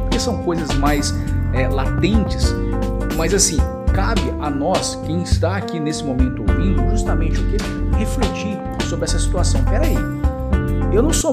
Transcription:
Already playing: upright bass F1, tine electric piano G3 C4 F4 A4
0.11 upright bass F2, grand piano C4, snare, closed hi-hat
0.41 closed hi-hat
0.55 upright bass A1
0.69 upright bass F1, grand piano D4, snare, closed hi-hat
0.98 upright bass F1, grand piano D4, closed hi-hat
1.27 upright bass F1, closed hi-hat
1.56 grand piano C4, closed hi-hat
1.85 upright bass C2, grand piano D4, closed hi-hat
2.14 upright bass D2, grand piano C4, kick, closed hi-hat
2.29 upright bass C2
2.42 upright bass G1, tine electric piano G3 C4 F4 A#4, grand piano D4, kick, closed hi-hat
2.58 upright bass G1
2.72 grand piano C4, closed hi-hat
3.00 grand piano D4, closed hi-hat
3.15 upright bass G1
3.29 snare, closed hi-hat
3.58 upright bass E2, grand piano C4, kick, closed hi-hat
3.87 upright bass G1, grand piano D4, kick, closed hi-hat
4.16 upright bass D2, grand piano E4, snare, closed hi-hat
4.45 grand piano D4, closed hi-hat
4.74 grand piano C4, snare, closed hi-hat
5.03 upright bass G2, closed hi-hat
5.32 upright bass G2, kick, closed hi-hat
5.61 grand piano A#3, closed hi-hat
5.90 closed hi-hat
6.19 upright bass G1, grand piano D4, kick, closed hi-hat
6.46 upright bass F1, tine electric piano G3 C4 F4 A4, grand piano D4, kick, closed hi-hat
6.77 grand piano F4, closed hi-hat
7.06 upright bass F1, grand piano D4, closed hi-hat
7.35 snare, closed hi-hat
7.64 upright bass F1, grand piano D4, closed hi-hat
7.78 upright bass F1
7.93 grand piano C4, kick, closed hi-hat
8.21 upright bass F2, grand piano C4, snare, closed hi-hat
8.51 closed hi-hat
8.65 upright bass A1
8.79 upright bass F1, grand piano D4, snare, closed hi-hat
9.08 upright bass F1, grand piano D4, closed hi-hat
9.37 upright bass F1, closed hi-hat
9.66 grand piano C4, closed hi-hat
9.95 upright bass C2, grand piano D4, closed hi-hat
10.24 upright bass D2, grand piano C4, kick, closed hi-hat
10.38 upright bass C2
10.51 upright bass F1, tine electric piano G3 C4 F4 A4, grand piano D4, kick, closed hi-hat
10.68 upright bass F1
10.81 grand piano C4, closed hi-hat
11.10 grand piano D4, snare, closed hi-hat

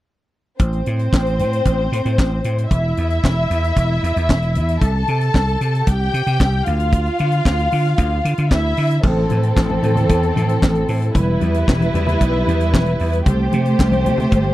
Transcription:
0.60 slap bass A1, string section C4 C5, kick, closed hi-hat
0.73 closed hi-hat
0.86 slap bass A2, closed hi-hat
0.99 closed hi-hat
1.13 slap bass A1, kick, snare, clap
1.27 closed hi-hat
1.39 slap bass A2, closed hi-hat
1.53 closed hi-hat
1.65 slap bass A1, kick, closed hi-hat
1.92 slap bass A2, closed hi-hat
2.05 slap bass A2, closed hi-hat
2.18 slap bass A1, kick, snare, clap
2.44 slap bass A2, closed hi-hat
2.58 closed hi-hat
2.71 slap bass E1, string section E4 E5, kick, closed hi-hat
2.97 slap bass E2, closed hi-hat
3.10 closed hi-hat
3.24 slap bass E1, kick, snare, clap
3.50 slap bass E2, closed hi-hat
3.64 closed hi-hat
3.76 slap bass E1, kick, closed hi-hat
4.03 slap bass E2, closed hi-hat
4.16 slap bass E2, closed hi-hat
4.29 slap bass E1, kick, snare, clap
4.42 closed hi-hat
4.55 slap bass E2, closed hi-hat
4.69 closed hi-hat
4.81 slap bass C2, string section A4 A5, kick, closed hi-hat
5.08 slap bass C3, closed hi-hat
5.21 closed hi-hat
5.34 slap bass C2, kick, snare, clap
5.48 closed hi-hat
5.61 slap bass C3, closed hi-hat
5.75 closed hi-hat
5.87 slap bass C2, string section G4 G5, kick, closed hi-hat
6.14 slap bass C3, closed hi-hat
6.27 slap bass C3, closed hi-hat
6.40 slap bass C2, kick, snare, clap
6.66 slap bass D2, string section F4 F5, closed hi-hat
6.80 closed hi-hat
6.93 kick, closed hi-hat
7.06 closed hi-hat
7.19 slap bass D3, closed hi-hat
7.32 closed hi-hat
7.45 slap bass D2, kick, snare, clap
7.59 closed hi-hat
7.72 slap bass D3, open hi-hat
7.86 snare, closed hi-hat
7.98 slap bass D2, kick, closed hi-hat
8.25 slap bass D3, closed hi-hat
8.38 slap bass D3, closed hi-hat
8.51 slap bass D2, string section E4 E5, kick, snare, clap
8.77 slap bass D3, open hi-hat
8.91 closed hi-hat
9.03 slap bass A1, string section E3 C4 A4, kick, crash, low conga
9.29 slap bass A2, closed hi-hat, high conga
9.43 closed hi-hat
9.57 slap bass A1, kick, snare, clap, muted conga, high conga
9.70 muted conga, high conga
9.83 slap bass A2, closed hi-hat, high conga, low conga
9.95 closed hi-hat, low conga
10.09 slap bass E2, kick, closed hi-hat
10.23 closed hi-hat
10.36 slap bass A2, closed hi-hat, high conga
10.49 closed hi-hat
10.62 slap bass A1, kick, snare, clap, high conga
10.74 closed hi-hat, muted conga
10.88 slap bass A2, open hi-hat
11.02 closed hi-hat
11.15 slap bass E1, string section G3 E4 B4, kick, closed hi-hat, low conga
11.28 muted conga
11.40 slap bass E2, closed hi-hat, high conga
11.54 closed hi-hat
11.68 slap bass E1, kick, snare, clap, muted conga, high conga
11.81 closed hi-hat, muted conga, high conga
11.94 slap bass E2, closed hi-hat, high conga, low conga
12.07 closed hi-hat, low conga
12.20 slap bass B1, kick, closed hi-hat, muted conga
12.34 muted conga
12.47 slap bass E2, closed hi-hat, high conga
12.60 closed hi-hat
12.73 slap bass E1, kick, snare, clap, muted conga, high conga
12.86 closed hi-hat
12.99 slap bass E2, open hi-hat
13.13 closed hi-hat
13.26 slap bass C2, string section A3 G4 C5, kick, closed hi-hat, muted conga, low conga
13.39 muted conga
13.52 slap bass C3, closed hi-hat, high conga
13.66 closed hi-hat
13.79 slap bass C2, kick, snare, clap, high conga
13.92 closed hi-hat, high conga
14.05 slap bass C3, closed hi-hat, high conga, low conga
14.18 snare, closed hi-hat, low conga
14.31 slap bass G1, kick, closed hi-hat, muted conga
14.44 muted conga

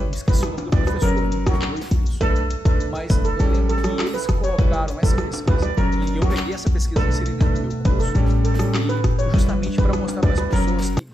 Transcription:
Already playing: 808-style bass G1
0.13 closed hi-hat, shaker
0.28 808-style bass G1, grand piano G3 E4 B4, steel pan B4, kick, shaker
0.43 cross-stick, shaker
0.58 high timbale, shaker
0.72 808-style bass D2, grand piano G3 E4 B4, steel pan D5, kick, cross-stick, closed hi-hat, high timbale, shaker
0.87 steel pan B4, cross-stick, shaker
1.02 808-style bass F#1, grand piano F#3 C#4 A#4, steel pan A#4, shaker
1.17 shaker
1.32 closed hi-hat, shaker
1.46 grand piano F#3 C#4 A#4, steel pan F#4, kick, cross-stick, shaker
1.61 clap, shaker
1.76 shaker
1.91 808-style bass A#1, closed hi-hat, shaker
2.06 shaker
2.21 808-style bass B1, grand piano A3 D4 B4, steel pan A4, kick, shaker
2.36 shaker
2.50 closed hi-hat, shaker
2.65 808-style bass A1, grand piano A3 D4 B4, steel pan A4, kick, shaker
2.80 shaker
2.95 shaker
3.10 808-style bass F#1, grand piano A3 D4 B4, steel pan B4, kick, closed hi-hat, shaker
3.25 steel pan A4, shaker
3.39 808-style bass A1, grand piano G3 C#4 A4, shaker
3.54 shaker
3.69 steel pan A4, closed hi-hat, shaker
3.84 grand piano G3 C#4 A4, cross-stick, shaker
3.99 cross-stick, clap, shaker
4.14 steel pan B4, shaker
4.29 808-style bass F#1, cross-stick, closed hi-hat, shaker
4.44 steel pan C#5, shaker
4.58 808-style bass G1, grand piano G3 E4 B4, kick, shaker
4.73 shaker
4.88 closed hi-hat, shaker
5.03 808-style bass G1, grand piano G3 E4 B4, steel pan A4, kick, shaker
5.18 cross-stick, shaker
5.33 high timbale, shaker
5.47 808-style bass D2, grand piano G3 E4 B4, steel pan B4, kick, cross-stick, closed hi-hat, high timbale, shaker
5.62 steel pan D5, cross-stick, shaker
5.77 808-style bass F#1, grand piano F#3 C#4 A#4, steel pan A#4, shaker
5.92 shaker
6.07 closed hi-hat, shaker
6.22 grand piano F#3 C#4 A#4, steel pan F#4, kick, cross-stick, shaker
6.37 clap, shaker
6.52 shaker
6.67 808-style bass A#1, closed hi-hat, shaker
6.81 shaker
6.96 808-style bass B1, clean electric guitar B2 F#4, grand piano A3 D4 B4, steel pan A4, kick, shaker
7.11 shaker
7.26 clean electric guitar A3, closed hi-hat, shaker
7.40 808-style bass A1, grand piano A3 D4 B4, steel pan A4, kick, shaker
7.55 clean electric guitar E4, shaker
7.70 clean electric guitar F#4, shaker
7.85 808-style bass F#1, grand piano A3 D4 B4, clean electric guitar D4, steel pan B4, kick, closed hi-hat, shaker
8.00 steel pan A4, shaker
8.15 808-style bass A1, clean electric guitar A2, grand piano G3 C#4 A4, shaker
8.30 shaker
8.44 clean electric guitar G4, steel pan A4, closed hi-hat, shaker
8.59 grand piano G3 C#4 A4, cross-stick, shaker
8.74 clean electric guitar C#4, cross-stick, clap, shaker
8.89 steel pan B4, shaker
9.04 808-style bass F#1, clean electric guitar G4, cross-stick, closed hi-hat, shaker
9.19 steel pan C#5, shaker
9.33 808-style bass G1, grand piano G3 E4 B4, clean electric guitar G3 B4, kick, shaker
9.49 shaker
9.63 clean electric guitar D4, closed hi-hat, shaker
9.78 808-style bass G1, grand piano G3 E4 B4, steel pan B4, kick, shaker
9.93 clean electric guitar B4, cross-stick, shaker
10.08 high timbale, shaker
10.22 808-style bass D2, grand piano G3 E4 B4, clean electric guitar E4, steel pan D5, kick, cross-stick, closed hi-hat, high timbale, shaker
10.37 steel pan B4, cross-stick, shaker
10.52 808-style bass F#1, grand piano F#3 C#4 A#4, clean electric guitar F#3, steel pan A#4, shaker
10.67 shaker
10.82 clean electric guitar F#4, closed hi-hat, shaker

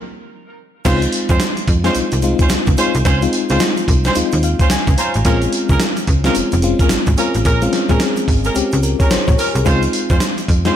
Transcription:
0.85 fm bass C#2, fm electric piano G#3 C4 D#4 F4, horn section C#4 F4 C5, kick, closed hi-hat, crash, tambourine, shaker
1.02 closed hi-hat, shaker
1.12 closed hi-hat, tambourine
1.29 fm bass F2, horn section C#4 F4 C5, kick, closed hi-hat, shaker
1.40 snare, closed hi-hat, tambourine, shaker
1.57 closed hi-hat, shaker
1.67 fm bass F2, kick, closed hi-hat, tambourine
1.84 fm electric piano G#3 C4 D#4 F4, horn section C#4 F4 C5, snare, closed hi-hat, shaker
1.95 fm bass C2, closed hi-hat, tambourine, shaker
2.12 fm bass C2, closed hi-hat, shaker
2.22 fm electric piano G#3 C4 D#4 F4, closed hi-hat, shaker
2.39 horn section C#4 F4 C5, kick, closed hi-hat, shaker
2.49 fm bass C#2, snare, closed hi-hat, tambourine, shaker
2.66 fm bass C#2, kick, closed hi-hat, shaker
2.77 fm electric piano G#3 C4 D#4 F4, horn section C#4 F4 C5, closed hi-hat, tambourine, shaker
2.94 fm bass C2, closed hi-hat, shaker
3.05 fm bass C#2, horn section C#4 F4 C5, kick, closed hi-hat, tambourine, shaker
3.22 fm electric piano G#3 C4 D#4 F4, closed hi-hat, shaker
3.33 closed hi-hat, tambourine
3.49 fm bass C#2, fm electric piano G#3 C4 D#4 F4, horn section C#4 F4 C5, closed hi-hat, shaker
3.60 snare, closed hi-hat, tambourine, shaker
3.77 closed hi-hat, shaker
3.88 fm bass C2, kick, closed hi-hat, tambourine
4.04 horn section C#4 F4 C5, snare, closed hi-hat, shaker
4.15 fm bass D#2, fm electric piano G#3 C4 D#4 F4, closed hi-hat, tambourine, shaker
4.32 fm bass D#2, closed hi-hat, shaker
4.43 fm electric piano F5, closed hi-hat, shaker
4.59 horn section C#4 F4 C5, kick, closed hi-hat, shaker
4.70 fm bass C#2, fm electric piano G#5, snare, closed hi-hat, tambourine, shaker
4.87 fm bass C#2, kick, closed hi-hat, shaker
4.98 horn section C#4 F4 C5, fm electric piano A#5, closed hi-hat, tambourine, shaker
5.14 fm bass A1, closed hi-hat, shaker
5.25 fm bass A#1, fm electric piano G#3 C4 C#4 F4, horn section C#4 G#4 A#4, kick, closed hi-hat, tambourine, shaker
5.42 closed hi-hat, shaker
5.53 closed hi-hat, tambourine
5.69 fm bass C#2, horn section C#4 G#4 A#4, kick, closed hi-hat, shaker
5.80 snare, closed hi-hat, tambourine, shaker
5.97 closed hi-hat, shaker
6.07 fm bass C#2, kick, closed hi-hat, tambourine
6.24 fm electric piano G#3 C4 C#4 F4, horn section C#4 G#4 A#4, snare, closed hi-hat, shaker
6.35 fm bass F1, closed hi-hat, tambourine, shaker
6.52 fm bass F1, closed hi-hat, shaker
6.62 fm electric piano G#3 C4 C#4 F4, closed hi-hat, shaker
6.79 horn section C#4 G#4 A#4, kick, closed hi-hat, shaker
6.89 fm bass G#1, snare, closed hi-hat, tambourine, shaker
7.07 fm bass G#1, kick, closed hi-hat, shaker
7.17 fm electric piano G#3 C4 C#4 F4, horn section C#4 G#4 A#4, closed hi-hat, tambourine, shaker
7.34 fm bass A1, closed hi-hat, shaker
7.45 fm bass A#1, horn section C#4 G#4 A#4, kick, closed hi-hat, tambourine, shaker
7.62 fm electric piano G#3 C4 C#4 F4, closed hi-hat, shaker
7.73 snare, closed hi-hat, tambourine
7.89 fm bass A#1, fm electric piano G#3 C4 C#4 G#4, horn section C#4 G#4 A#4, kick, closed hi-hat, shaker
8.00 snare, closed hi-hat, tambourine, shaker
8.16 closed hi-hat, shaker
8.28 fm bass G#1, kick, open hi-hat, tambourine
8.44 horn section C#4 G#4 A#4, closed hi-hat, shaker
8.55 fm bass C#2, fm electric piano G#3 C4 C#4 G4, closed hi-hat, tambourine, shaker
8.72 fm bass C#2, closed hi-hat, shaker
8.83 fm electric piano A#4, closed hi-hat, shaker
8.99 horn section C#4 G#4 A#4, fm electric piano C#5, kick, closed hi-hat, shaker
9.10 fm bass A#1, fm electric piano C5, snare, closed hi-hat, tambourine, shaker
9.27 fm bass A#1, fm electric piano C#5, kick, closed hi-hat, shaker
9.38 horn section C#4 G#4 A#4, fm electric piano A#4, open hi-hat, tambourine, shaker
9.55 fm bass C2, fm electric piano G#4, closed hi-hat, shaker
9.65 fm bass C#2, fm electric piano G#3 C4 D#4 F4, horn section C#4 F4 C5, kick, closed hi-hat, tambourine, shaker
9.82 closed hi-hat, shaker
9.93 closed hi-hat, tambourine
10.10 fm bass F2, horn section C#4 F4 C5, kick, closed hi-hat, shaker
10.20 snare, closed hi-hat, tambourine, shaker
10.38 closed hi-hat, shaker
10.48 fm bass F2, kick, closed hi-hat, tambourine
10.65 fm electric piano G#3 C4 D#4 F4, horn section C#4 F4 C5, snare, closed hi-hat, shaker

